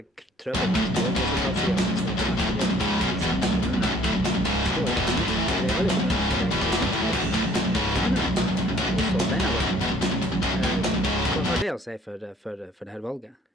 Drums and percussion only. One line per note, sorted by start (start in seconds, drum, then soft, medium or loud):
0.54 kick medium
0.54 ride loud
0.75 kick loud
0.75 ride medium
0.96 snare loud
0.96 ride loud
1.16 kick loud
1.16 ride medium
1.37 kick medium
1.37 ride loud
1.57 ride medium
1.78 snare loud
1.78 ride loud
1.98 ride medium
2.19 kick loud
2.19 ride loud
2.40 kick loud
2.40 ride medium
2.61 snare loud
2.61 ride medium
2.81 kick medium
2.81 ride medium
3.01 kick loud
3.01 ride medium
3.22 ride medium
3.42 snare loud
3.42 ride loud
3.63 ride medium
3.83 kick loud
3.83 ride loud
4.04 kick loud
4.04 ride medium
4.25 snare loud
4.25 ride loud
4.45 kick medium
4.45 ride medium
4.65 kick medium
4.65 ride medium
4.86 ride medium
4.97 kick loud
5.07 snare loud
5.07 ride loud
5.17 kick loud
5.28 ride medium
5.48 kick loud
5.48 ride loud
5.68 kick loud
5.68 ride medium
5.89 snare loud
5.89 ride loud
6.10 kick loud
6.10 ride medium
6.31 kick loud
6.31 ride medium
6.51 ride medium
6.62 kick loud
6.72 snare loud
6.72 ride medium
6.82 kick loud
6.93 ride medium
7.13 kick loud
7.13 crash loud
7.34 kick loud
7.34 ride medium
7.55 snare loud
7.55 ride loud
7.75 kick loud
7.75 ride medium
7.96 kick medium
7.96 ride medium
8.16 ride medium
8.36 snare loud
8.36 ride loud
8.57 ride medium
8.77 kick loud
8.77 ride loud
8.98 kick loud
8.98 ride medium
9.19 snare loud
9.19 ride loud
9.40 kick loud
9.40 ride medium
9.60 kick loud
9.60 ride medium
9.81 ride medium
10.02 snare loud
10.02 ride loud
10.22 ride medium
10.43 kick loud
10.43 ride medium
10.63 kick loud
10.63 ride medium
10.84 snare loud
10.84 ride loud
11.05 kick medium
11.05 ride medium
11.25 kick medium
11.25 ride medium
11.45 ride medium
11.56 kick loud